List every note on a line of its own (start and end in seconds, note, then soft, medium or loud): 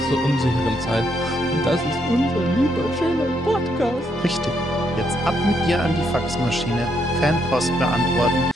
0.00 0.39 E1 soft
0.00 0.40 E2 soft
0.00 0.38 C4 soft
0.00 0.38 G4 soft
0.00 0.37 A#4 soft
0.00 0.37 C5 soft
0.00 0.40 A#5 medium
0.38 3.95 F1 soft
0.38 3.95 F2 soft
0.38 2.18 C4 soft
0.38 2.21 F4 soft
0.38 2.21 A4 soft
0.38 2.18 C5 soft
0.38 0.86 A5 medium
0.87 1.76 G5 medium
1.78 2.22 F5 medium
2.21 3.96 C4 soft
2.21 3.96 F4 soft
2.21 3.96 A4 soft
2.21 3.95 C5 soft
2.21 3.54 C5 soft
3.99 7.51 F1 soft
3.99 7.52 F2 soft
3.99 5.80 G#3 soft
3.99 5.79 F4 soft
3.99 5.80 G#4 soft
3.99 5.83 B4 soft
3.99 4.92 D5 medium
4.97 5.84 G5 medium
5.83 6.67 G#3 soft
5.83 6.67 F4 soft
5.83 6.67 G#4 soft
5.83 6.67 B4 soft
5.83 6.70 F5 soft
6.68 7.53 G#3 soft
6.68 7.53 F4 soft
6.68 7.54 G#4 soft
6.68 7.54 B4 soft
6.68 7.56 G#5 medium
7.55 8.51 F1 medium
7.55 8.51 F2 soft
7.55 8.51 C4 soft
7.55 8.51 F4 medium
7.55 8.51 A4 soft
7.55 8.51 C5 soft
7.55 8.51 A5 medium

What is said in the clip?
so unsicheren Zeit. Und das ist unser lieber, schöner Podcast. Richtig. Jetzt ab mit dir an die Faxmaschine Fanpost beantworten.